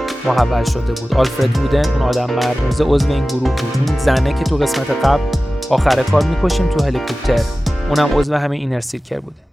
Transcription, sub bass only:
0.38 A#1
0.67 A#1
1.12 A#1
1.26 A#2
1.41 A#2
1.71 A#1
1.84 A#1
2.58 A1
2.71 A1
2.87 A#1
3.00 C2
3.45 C2
3.59 C3
3.74 C3
4.03 C2
4.17 C2
5.04 G1
5.33 G1
5.78 G1
5.92 G2
6.07 G2
6.36 G1
6.50 G1
7.24 F1
7.37 D1
7.53 E1
7.67 D1
8.11 D1

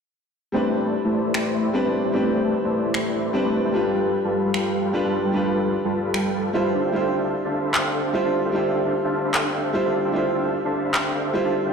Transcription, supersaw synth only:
0.54 A3 E4 B4 C5 D5 G5
0.74 A3 E4 B4 C5 D5 G5
0.85 A3 E4 B4 C5 D5 A5
1.05 A3 E4 B4 C5 D5 A5
1.25 A3 E4 B4 C5 D5 B5
1.34 A3 E4 B4 C5 D5 G5
1.54 A3 E4 B4 C5 D5 E5
1.64 A3 E4 B4 C5 D5 G5
1.84 A3 E4 B4 C5 D5 A5
2.05 A3 E4 B4 C5 D5 G5
2.14 A3 E4 B4 C5 D5 G5
2.34 A3 E4 B4 C5 D5 G5
2.44 A3 E4 B4 C5 D5 A5
2.64 A3 E4 B4 C5 D5 A5
2.84 A3 E4 B4 C5 D5 B5
2.94 A3 E4 B4 C5 D5 G5
3.14 A3 E4 B4 C5 D5 E5
3.24 A3 E4 B4 C5 D5 G5
3.45 A3 E4 B4 C5 D5 A5
3.64 A3 E4 B4 C5 D5 G5
3.74 G3 F4 A4 B4 G5
3.94 G3 F4 A4 B4 G5
4.05 G3 F4 A4 B4 A5
4.24 G3 F4 A4 B4 A5
4.44 G3 F4 A4 B4 B5
4.54 G3 F4 A4 B4 G5
4.74 G3 F4 A4 B4 F5
4.84 G3 F4 A4 B4 G5
5.05 G3 F4 A4 B4 A5
5.25 G3 F4 A4 B4 G5
5.34 G3 F4 A4 B4 G5
5.54 G3 F4 A4 B4 G5
5.65 G3 F4 A4 B4 A5
5.85 G3 F4 A4 B4 A5
6.05 G3 F4 A4 B4 B5
6.14 G3 F4 A4 B4 G5
6.34 G3 F4 A4 B4 A5
6.54 G3 F4 A4 B4 F5
6.74 D4 A4 C5 E5 F5 A5
6.85 D4 A4 C5 E5 F5 G5
6.94 D4 A4 C5 E5 F5 G5
7.14 D4 A4 C5 E5 F5 G5
7.24 D4 A4 C5 E5 F5 A5
7.45 D4 A4 C5 E5 F5 A5
7.64 D4 A4 C5 E5 F5 B5
7.74 D4 A4 C5 E5 F5 G5
7.94 D4 A4 C5 E5 F5 G5
8.04 D4 A4 C5 E5 F5 G5
8.25 D4 A4 C5 E5 F5 A5
8.45 D4 A4 C5 E5 F5 G5
8.54 D4 A4 C5 E5 F5 G5
8.74 D4 A4 C5 E5 F5 G5
8.84 D4 A4 C5 E5 F5 A5
9.04 D4 A4 C5 E5 F5 A5
9.25 D4 A4 C5 E5 F5 B5
9.34 A4 C5 E5 F5 G5
9.54 D4 A4 C5 E5 F5 G5
9.65 D4 A4 C5 E5 F5 G5
9.85 D4 A4 C5 E5 F5 A5
10.05 D4 A4 C5 E5 F5 G5
10.14 D4 A4 C5 E5 F5 G5
10.34 D4 A4 C5 E5 F5 G5
10.45 D4 A4 C5 E5 F5 A5
10.65 D4 A4 C5 E5 F5 A5
10.85 D4 A4 C5 E5 F5 B5
10.94 D4 A4 C5 E5 F5 G5
11.14 D4 A4 C5 E5 F5 G5
11.25 D4 A4 C5 E5 F5 G5
11.45 D4 A4 C5 E5 F5 A5
11.65 D4 A4 C5 E5 F5 G5

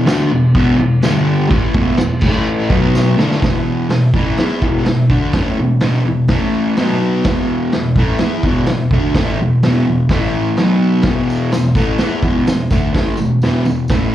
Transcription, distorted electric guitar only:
0.06 D3 A3 D4
0.31 E2 B2
0.55 E2 B2 E3
0.78 E2 B2
1.03 G2 D3 G3
1.49 A2 E3 A3
1.75 E2 B2 E3
1.99 E2 B2
2.22 A2 E3 A3
2.70 B2 F#3 B3
3.17 D3 A3 D4
3.40 E2 B2 E3
3.90 E2 B2
4.15 A2 E3 A3
4.39 E3 B3 E4
4.62 E2 B2 E3
4.85 E2 B2
5.11 D3 A3 D4
5.35 A2 E3 A3
5.58 E2 B2
5.81 E2 B2 E3
6.04 E2 B2
6.29 A2 E3 A3
6.78 B2 F#3 B3
7.26 E2 B2 E3
7.74 E2 B2
7.97 A2 E3 A3
8.20 E3 B3 E4
8.45 E2 B2 E3
8.69 E2 B2
8.93 D3 A3 D4
9.15 A2 E3 A3
9.41 E2 B2
9.63 E2 B2 E3
9.87 E2 B2
10.11 A2 E3 A3
10.59 B2 F#3 B3
11.05 E2 B2 E3
11.54 E2 B2
11.76 A2 E3 A3
12.00 E3 B3 E4
12.24 E2 B2 E3
12.48 E2 B2
12.72 D3 A3 D4
12.94 A2 E3 A3
13.18 E2 B2
13.43 E2 B2 E3
13.66 E2 B2
13.90 A2 E3 A3

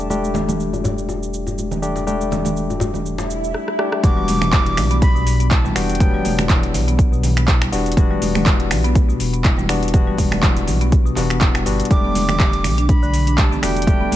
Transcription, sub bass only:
Already playing: E1
4.03 E1
4.77 B1
5.76 E1
6.25 E1
6.74 B1
7.73 E1
8.22 E1
8.71 B1
9.20 E1
10.18 E1
10.67 B1
11.17 E1
11.66 G1
11.91 E1
12.64 B1
13.63 E1
14.12 E1

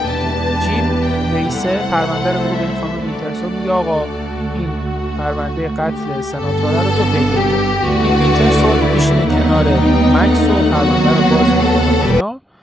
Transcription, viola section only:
0.08 B3 D4
1.49 A3 E4
3.05 A3 F#4
6.35 D3 B3
7.85 E3 A3
9.29 F#3 B3
9.76 G3
10.24 A3
10.71 F#3 B3
12.04 G3

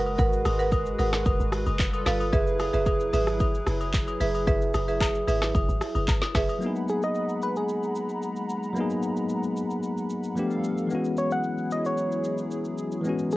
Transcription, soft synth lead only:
6.90 G#4
7.04 D#5
7.43 B4
7.57 G#4
11.18 C#5
11.32 F#5
11.72 D#5
11.86 C#5
13.33 G#4

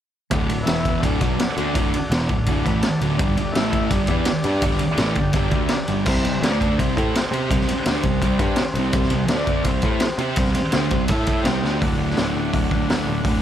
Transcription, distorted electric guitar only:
0.31 D2 A2 D3
0.50 D2 A2
0.67 E2 B2 E3
1.03 D2 A2 D3
1.22 B2 F#3 B3
1.40 muted distorted electric guitar stroke
1.58 D3 A3 D4
1.74 D2 A2 D3
1.95 muted distorted electric guitar stroke
2.11 E2 B2 E3
2.31 D2 A2
2.48 D2 A2 D3
2.66 A2 E3 A3
2.85 muted distorted electric guitar stroke
3.01 D2 A2 D3
3.19 G2 D3 G3
3.37 G2 D3
3.55 A2 E3 A3
3.91 G2 D3 G3
4.08 E3 B3 E4
4.28 muted distorted electric guitar stroke
4.44 G3 D4 G4
4.63 G2 D3 G3
4.81 muted distorted electric guitar stroke
4.99 A2 E3 A3
5.17 G2 D3
5.35 G2 D3 G3
5.53 D3 A3 D4
5.72 muted distorted electric guitar stroke
5.88 G2 D3 G3
6.07 C3 G3 C4
6.26 C3 G3
6.43 D3 A3 D4
6.79 C3 G3 C4
6.96 A3 E4 A4
7.16 muted distorted electric guitar stroke
7.31 C4 G4 C5
7.50 C3 G3 C4
7.68 muted distorted electric guitar stroke
7.86 D3 A3 D4
8.05 C3 G3
8.22 C3 G3 C4
8.39 G3 D4 G4
8.59 muted distorted electric guitar stroke
8.77 C3 G3 C4
8.94 C3 G3 C4
9.11 C3 G3
9.29 D3 A3 D4
9.64 C3 G3 C4
9.83 A3 E4 A4
10.01 muted distorted electric guitar stroke
10.19 C4 G4 C5
10.37 C3 G3 C4
10.56 muted distorted electric guitar stroke
10.73 D3 A3 D4
10.93 C3 G3
11.11 A3 E4 A4
11.47 C3 G3 C4
11.65 D3 A3 D4
11.81 D2 A2
11.86 D3
12.16 D2 A2
12.21 D3
12.70 D3
12.75 A2
12.88 D2 A2
12.93 D3
13.07 D3
13.11 A2
13.23 D2 A2
13.28 D3

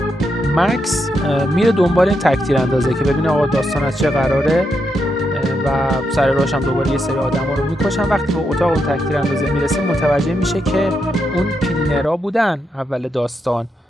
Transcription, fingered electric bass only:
Already playing: G#1
0.20 A#1
0.43 D2
0.92 G#1
1.15 G1
1.39 G1
1.63 G2
1.86 D2
2.22 muted fingered electric bass stroke
2.34 A#1
2.58 A#1
2.82 A1
3.05 G#1
3.41 A#1
3.76 G#1
4.00 A#1
4.23 D2
4.72 G#1
4.95 G1
5.19 G1
5.43 G2
5.66 D2
6.02 muted fingered electric bass stroke
6.14 A#1
6.37 A#1
6.62 A1
6.86 G#1
7.21 A#1
7.56 G#1
7.80 A#1
8.04 D2
8.52 G#1
8.76 G1
8.99 G1
9.23 G2
9.46 D2
9.82 muted fingered electric bass stroke
9.94 A#1
10.18 A#1
10.43 A1
10.66 G#1
11.01 A#1
11.37 G#1
11.62 A#1
11.85 D2

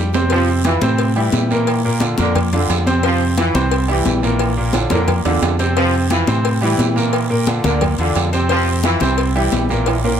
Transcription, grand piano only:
0.14 C3 C4 C5
0.32 C3 C4 C5
0.66 E3 E4 F4
0.82 C3 C4 C5
1.17 G3 E4 G4
1.51 A#2 A#3 A#4
1.85 A#2 A#3 A#4
2.01 D3 D4 F4
2.19 A#2 A#3 A#4
2.53 D3 D4 F4
2.86 C3 C4 C5
3.03 C3 C4 C5
3.37 E3 E4 F4
3.54 C3 C4 C5
3.88 G3 E4 G4
4.23 A#2 A#3 A#4
4.57 A#2 A#3 A#4
4.75 D3 D4 F4
4.91 A#2 A#3 A#4
5.25 D3 D4 F4
5.59 C3 C4 C5
5.76 C3 C4 C5
6.11 E3 E4 F4
6.28 C3 C4 C5
6.62 G3 E4 G4
6.96 A#2 A#3 A#4
7.30 A#2 A#3 A#4
7.47 D3 D4 F4
7.64 A#2 A#3 A#4
8.00 D3 D4 F4
8.33 C3 C4 C5
8.49 C3 C4 C5
8.85 E3 E4 F4
9.01 C3 C4 C5
9.35 G3 E4 G4
9.70 A#2 A#3 A#4
10.04 A#2 A#3 A#4

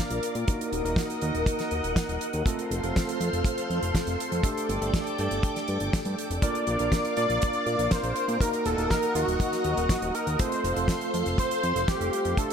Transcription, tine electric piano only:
Already playing: A#3 D4 F4 A#4
0.48 A#3 D#4 F#4 A#4
0.85 A#3 D#4 F#4 A#4
1.22 A#3 D#4 F#4 A#4
2.46 A3 C4 F4 A4
2.83 A3 C4 F4 A4
3.21 A3 C4 F4 A4
4.44 A3 D4 G4 A4
4.82 A3 D4 G4 A4
5.19 A3 D4 G4 A4
6.43 A#3 D4 F4 A#4
6.80 A#3 D4 F4 A#4
7.17 A#3 D4 F4 A#4
8.41 A#3 D#4 F#4 A#4
8.78 A#3 D#4 F#4 A#4
9.15 A#3 D#4 F#4 A#4
10.39 A3 C4 F4 A4
10.77 A3 C4 F4 A4
11.14 A3 C4 F4 A4
12.38 A3 D4 G4 A4

